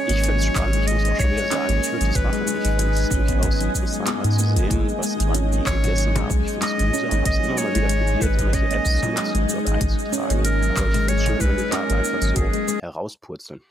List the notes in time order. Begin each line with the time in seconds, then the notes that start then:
Already playing: G#3 D#4 C#5 D#5 G#5
0.09 G#1 A#3, closed hi-hat, shaker
0.24 closed hi-hat, shaker
0.41 F#3, shaker
0.55 G#1, kick, clap, shaker
0.73 G#3, closed hi-hat, shaker
0.87 G#3 D#5, closed hi-hat, shaker
1.05 closed hi-hat, shaker
1.19 B1 G#3 C#5, kick, shaker
1.37 shaker
1.51 C#4, clap, closed hi-hat, shaker
1.69 G#1 A#3, closed hi-hat, shaker
1.84 shaker
2.00 G#1 F#3, closed hi-hat, shaker
2.15 G#1 B4, kick, closed hi-hat, shaker
2.33 G#3, closed hi-hat, shaker
2.47 G#3, shaker
2.65 G#1, closed hi-hat, shaker
2.79 G#3, closed hi-hat, shaker
2.97 closed hi-hat, shaker
3.11 G#1 C#4, kick, shaker
3.28 B3, kick, closed hi-hat, shaker
3.43 kick, closed hi-hat, shaker
3.60 F#3, closed hi-hat, shaker
3.75 kick, shaker
3.92 G#3, shaker
4.07 B3, clap, closed hi-hat, shaker
4.24 G#2, closed hi-hat, shaker
4.38 A#3, shaker
4.56 F#1, closed hi-hat, shaker
4.70 G#1 G#3, kick, closed hi-hat, shaker
4.89 shaker
5.02 G#3, shaker
5.20 G#1, closed hi-hat, shaker
5.34 C#4, closed hi-hat, shaker
5.52 A#3, shaker
5.66 G#1 C#5, kick, clap, shaker
5.84 F#3, closed hi-hat, frame drum, shaker
5.98 closed hi-hat, shaker
6.15 G#3, closed hi-hat, frame drum, shaker
6.30 B1 G#3, kick, shaker
6.48 shaker
6.62 G#3 D#5, clap, closed hi-hat, shaker
6.79 G#1, closed hi-hat, shaker
6.93 C#4, shaker
7.11 G#1 A#3, closed hi-hat, shaker
7.25 G#1 D#5, kick, closed hi-hat, shaker
7.43 F#3, shaker
7.58 C#5, shaker
7.75 G#1 G#3, closed hi-hat, shaker
7.89 G#3, closed hi-hat, shaker
8.07 shaker
8.21 G#1 G#3 B4, kick, shaker
8.39 kick, closed hi-hat, shaker
8.53 C#4 D#5, kick, closed hi-hat, shaker
8.71 A#3, closed hi-hat, shaker
8.85 B1, kick, shaker
9.03 F#3, frame drum, shaker
9.17 clap, closed hi-hat, shaker
9.34 G#1 G#3, closed hi-hat, shaker
9.49 G#3, shaker
9.66 G#1, closed hi-hat, shaker
9.81 G#1 G#3, kick, closed hi-hat, shaker
9.99 shaker
10.12 C#4, shaker
10.30 G#1 A#3, closed hi-hat, shaker
10.45 A#4, closed hi-hat, shaker
10.62 F#3, shaker
10.77 G#1, kick, clap, shaker
10.94 G#3, closed hi-hat, frame drum, shaker
11.08 G#3 C#5, closed hi-hat, shaker
11.26 closed hi-hat, frame drum, shaker
11.40 B1 G#3 B4, kick, shaker
11.58 shaker
11.72 C#4 A#4, clap, closed hi-hat, shaker
11.89 G#1 A#3, closed hi-hat, shaker
12.05 shaker
12.21 G#1 F#3, closed hi-hat, shaker
12.36 G#1 G#4, kick, closed hi-hat, shaker
12.53 G#3, closed hi-hat, shaker
12.68 G#3, shaker